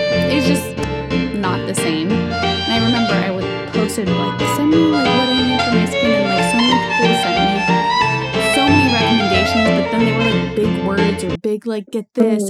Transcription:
Already playing: D5
0.11 F1 F3 C4 D4 A4
0.33 C5
0.44 F3 C4 D4 A4
0.77 C2 F3 C4 D4 A4
1.10 F3 C4 D4 A4
1.43 A#1 D3 F3 A#3 D4 G4
1.77 D3 F3 A#3 D4 G4
2.09 F2 D3 F3 A#3 D4 G4
2.31 F5
2.42 D3 F3 A#3 D4 G4 G5
2.75 A#1 D3 F3 A#3 D4 G4
2.96 F5
3.08 D3 F3 A#3 D4 G4
3.41 F2 D3 F3 A#3 D4 G4
3.73 D3 F3 A#3 D4 G4
4.06 B1 B2 F3 B3 D4 G#4 B4
4.38 A#1 B2 F3 B3 D4 G#4 B4
4.71 G#1 B2 F3 B3 D4 G#4 B4
4.93 F5
5.04 G1 B2 F3 B3 D4 G#4 B4 G5
5.37 F1 F3 C4 D4 A4
5.58 F5
5.71 F3 C4 D4 A4
5.92 C#5
6.02 C2 F3 C4 D4 A4 D5
6.25 F5
6.36 F3 C4 D4 A4 A5
6.58 C6
6.68 G1 D3 F3 A#3 D4 G4 A#5
6.90 A5
7.02 D3 F3 A#3 D4 G4 G5
7.23 F5
7.35 D2 D3 F3 A#3 D4 G4 G5
7.57 A5
7.67 D3 F3 A#3 D4 G4 A#5
7.90 B5
8.00 C2 C3 E3 G3 C4 E4 A4 A5
8.23 C5
8.33 C3 E3 G3 C4 E4 A4 E5
8.54 G5
8.66 G2 C3 E3 G3 C4 E4 A4 A5
8.88 G#5
8.99 C3 E3 G3 C4 E4 A4 G5
9.20 F5
9.33 F2 F3 C4 D4 A4 E5
9.45 F5
9.56 E5
9.65 F3 C4 D4 A4 D5
9.85 A#4
9.98 C2 F3 C4 D4 A4
10.19 C5
10.30 F3 C4 D4 A4
10.63 F2 F3 C4 D4 A4
10.97 F3 C4 D4 A4
11.29 C2 F3 C4 D4 A4

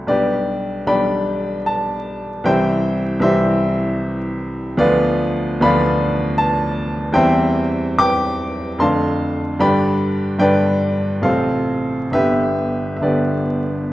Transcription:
Already playing: C2 F#3 A3 D4 F#4 A4 D5
0.07 B1 G3 D4 G4 B4 D5
0.87 B1 G3 D4 D5 G5 B5
1.66 A5
2.44 C2 E3 G3 C4 C5 E5 G5
3.20 C2 E3 G3 C4 G4 C5 E5
4.77 D2 F3 B3 F4 B4 D5
5.61 D2 F3 B3 D5 F5 B5
6.38 A5
7.12 E2 E3 G3 C4 C5 E5 G5
7.99 G5 D6
8.78 F2 D3 A3 D4 F5 A5 C6
9.60 G2 D3 G3 D4 D5 G5 B5
10.39 G2 D3 G3 D4 B4 D5 G5
11.22 A1 C3 C4 F4 A4 C5 F5
12.11 G1 D3 B3 G4 B4 E5
12.97 E5
13.01 G1 D3 B3 G4 B4 D5

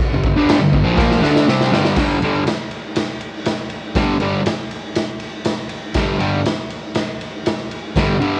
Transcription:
0.13 G2 D3
0.23 G2 D3, kick
0.37 G2 D3 G3
0.49 snare, crash
0.60 G2 D3
0.73 G2 D3, kick
0.85 A#2 F3
0.97 A#2 F3 A#3, kick, snare
1.11 snare
1.22 D3 A3 D4, snare
1.36 snare
1.48 C3 G3 C4, snare
1.61 snare
1.71 G2 D3 G3, snare
1.85 snare
1.96 G2 D3 G3, kick, snare, crash
2.22 G2 D3 G3, ride
2.47 snare, ride
2.71 ride
2.96 snare, ride
3.21 ride
3.45 snare, ride
3.70 ride
3.95 G2 D3 G3, kick, snare, ride
4.20 G2 D3 G3, ride
4.46 snare, ride
4.71 ride
4.95 snare, ride
5.20 ride
5.45 snare, ride
5.69 ride
5.94 G2 D3 G3, kick, snare, ride
6.19 G2 D3 G3, ride
6.45 snare, ride
6.70 ride
6.95 snare, ride
7.21 ride
7.46 snare, ride
7.71 ride
7.96 G2 D3 G3, kick, snare, ride
8.20 G2 D3 G3, ride

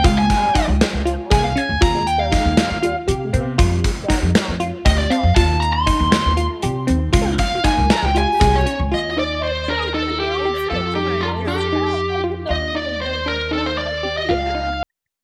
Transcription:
0.04 C#2 F4 F5, kick, closed hi-hat
0.19 G#5
0.30 kick, snare, closed hi-hat
0.55 D#4, kick, closed hi-hat
0.68 C#2
0.81 snare, closed hi-hat
0.93 C#2
1.05 F4, closed hi-hat
1.30 C2 G#4 G#5, kick, snare, closed hi-hat
1.44 F5
1.56 C#4 G#5, closed hi-hat
1.69 D2
1.81 D#2 F4 A#5, kick, closed hi-hat
2.07 G5, closed hi-hat
2.19 F5
2.32 D#4, kick, snare, closed hi-hat
2.45 D#2
2.57 snare, closed hi-hat
2.70 D#2
2.83 F4, closed hi-hat
3.08 C3 G4, closed hi-hat
3.33 C3 C4, closed hi-hat
3.58 F2 F4, kick, closed hi-hat
3.84 kick, closed hi-hat
4.08 D#4, kick, snare, closed hi-hat
4.22 F2
4.35 snare, closed hi-hat
4.48 F2
4.60 F4, closed hi-hat
4.85 D2 G4 D#5, kick, closed hi-hat
4.98 D5
5.10 C4 F5, closed hi-hat
5.23 F2
5.36 D#2 F4 A5, kick, closed hi-hat
5.60 A#5, closed hi-hat
5.73 C6
5.86 D#4, kick, closed hi-hat
6.00 D#2
6.12 snare, closed hi-hat
6.25 D#2
6.37 F4, closed hi-hat
6.62 C3 G4, closed hi-hat
6.87 D#2 C4, closed hi-hat
7.13 C#2 F4, kick, closed hi-hat
7.38 F5, kick, closed hi-hat
7.64 D#4 G#5, kick, snare, closed hi-hat
7.77 C#2
7.90 A#5, snare, closed hi-hat
8.03 C#2 G5
8.15 F4 G#5, closed hi-hat
8.40 C2 G#4, kick, snare, closed hi-hat
8.55 C#5
8.66 C#4, closed hi-hat
8.79 C#2
8.92 D#2 F4 D#5
9.17 D#4 D5
9.43 C5
9.68 D4 A#4
9.94 D#4 A4
10.20 G4
10.45 G4
10.70 F2 F4 A4
10.95 D#4 G4
11.21 F4
11.47 D4 G4
11.73 D#4
12.24 F4
12.49 D#2 F4 D#5
12.75 D#4 D5
13.02 C5
13.26 D4 A#4
13.51 D#4 A4
13.66 C5
13.78 D5
14.03 G4
14.17 D#5
14.29 C#2 F4 F5
14.55 D#4

